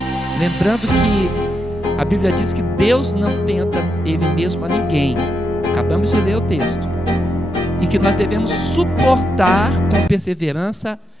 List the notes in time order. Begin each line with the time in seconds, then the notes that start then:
Already playing: C2 C4 E4 G5 A#5, cymbal swell
0.87 F1 F2 G#3 C4 G#4 G5, impact
1.35 F2 C4 G#4 G5
1.82 F1 F2 C4 G#4 G5 A#5
2.29 F2 C4 G#4 G5
2.78 F1 F2 C4 G#4 G5
3.25 F3 C4 G#4 G5
3.73 F1 F2 G#3 C4 G#4 G5
4.21 F2 C4 G#4 G5
4.67 F1 F2 C4 G#4 F5 G5
5.15 F2 C4 G#4 G5
5.63 F1 F2 C4 G#4 G5
6.12 F3 C4 G#4 G5
6.59 F1 F2 G3 A#3 D#4 G4 D#5
7.06 F2 A#3 G4 D#5
7.54 F1 F2 A#3 G4 D#5
8.00 F2 A#3 G4 D#5
8.49 F1 F2 A#3 G4 D#5
8.97 F3 A#3 G4 D#5 G5
9.45 F1 F2 G3 A#3 D#4 G4 D#5
9.93 F2 A#3 G4 D#5